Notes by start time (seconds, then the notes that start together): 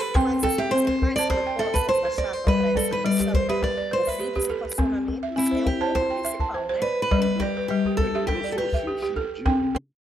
Already playing: A4
0.00 B4
0.14 C4 C5 G5, djembe slap, djembe bass
0.30 djembe slap
0.43 A4 G5, djembe slap, djembe tone
0.58 G4 E5
0.71 C4 C5
0.87 C5, djembe tone
1.02 djembe bass
1.16 C5 D5 A5, djembe slap
1.30 C5, djembe slap, djembe tone
1.47 G5
1.59 A4 E5, djembe slap
1.74 B4 A5, djembe tone, djembe bass
1.89 C5
2.05 C5, djembe slap
2.18 D5, djembe slap, djembe tone
2.33 C5
2.47 G3 B4 D5, djembe slap, djembe bass
2.76 A4 D5, djembe slap, djembe tone
2.91 B4, djembe slap
3.05 G3 D5
3.20 G4, djembe slap, djembe tone
3.34 C5, djembe bass
3.49 G4 B4 E5, djembe slap
3.62 D5, djembe slap, djembe tone
3.77 D5
3.91 B4 C5
4.07 B4 E5, djembe tone
4.20 G4
4.36 G4, djembe bass
4.49 A4, djembe slap
4.65 djembe slap
4.78 C4, djembe slap, djembe bass
4.94 djembe slap
5.08 djembe slap, djembe tone
5.23 E5
5.36 C4 E4
5.51 C5, djembe tone
5.66 G4, djembe bass
5.81 C5 A5, djembe slap
5.95 C5, djembe slap, djembe tone
6.10 G5
6.24 E5, djembe slap
6.40 A5, djembe tone, djembe bass
6.54 C5
6.68 C5, djembe slap
6.82 B4 D5, djembe slap
7.02 B4
7.11 G3 D5, djembe slap, djembe bass
7.22 B4
7.27 djembe slap
7.40 G4 D5, djembe slap, djembe tone
7.57 B4
7.68 G3 G4
7.85 G4, djembe tone
7.97 A4, djembe bass
8.14 G4 E5, djembe slap
8.27 G4, djembe slap, djembe tone
8.44 D5
8.52 A4
8.57 G4 B4, djembe slap
8.73 E5, djembe tone, djembe bass
8.87 G4
9.02 G4, djembe slap
9.16 A4, djembe slap, djembe tone
9.46 C4 G5, djembe slap, djembe bass
9.62 djembe slap
9.75 G5, djembe slap, djembe tone